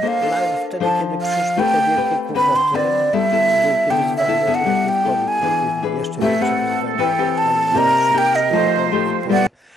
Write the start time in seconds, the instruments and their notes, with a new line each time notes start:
0.02 nylon-string guitar A#3 D4 A4 C5
0.08 flute F5
0.22 nylon-string guitar D4 A4 C5
0.80 nylon-string guitar F3 D4 A4 C5, flute A5
1.21 flute F5
1.57 nylon-string guitar A3 C4 G4 B4, flute G5
1.96 nylon-string guitar C4 G4 B4
2.34 nylon-string guitar D3 C4 F#4 B4, flute B5
2.56 flute C6
2.73 nylon-string guitar C4 F#4 B4, flute D5
3.13 nylon-string guitar G3 B3 E4 A4, flute E5
3.31 nylon-string guitar B3 E4 A4
3.90 nylon-string guitar D3 B3 E4 A4, flute G5
4.17 flute E5
4.28 nylon-string guitar B3 E4 A4
4.47 nylon-string guitar B3 E4 A4
4.55 flute F#5
4.65 nylon-string guitar G3 B3 E4 A4
4.88 flute G5
5.05 nylon-string guitar B3 E4 A4
5.28 flute G#5
5.42 nylon-string guitar E3 D4 G#4 B4
5.83 nylon-string guitar D4 G#4 B4
6.18 grand piano A3 G4 B4, nylon-string guitar A3 C4 G4 B4, flute section A4, flute E5
6.25 grand piano E5
6.41 nylon-string guitar C4 G4 B4, flute F#5
6.98 nylon-string guitar E3 C4 G4 B4, flute G5
7.18 nylon-string guitar C4 G4 B4
7.38 flute A5
7.72 nylon-string guitar C3 A#3 D#4 G4, grand piano C4 G4 A#4, flute section A#4
7.77 grand piano D5 D#5, flute A#5
8.13 nylon-string guitar A#3 D#4 G4
8.18 flute G5
8.35 flute D#5
8.50 grand piano F3 G4 A4 C5, nylon-string guitar F3 A3 D#4, flute section C5
8.54 nylon-string guitar G4, grand piano D#5
8.92 nylon-string guitar A3 D#4 G4
9.27 grand piano G3 A4 B4, nylon-string guitar G3 B3 E4 A4, flute section D5
9.32 grand piano D5 E5, flute F#5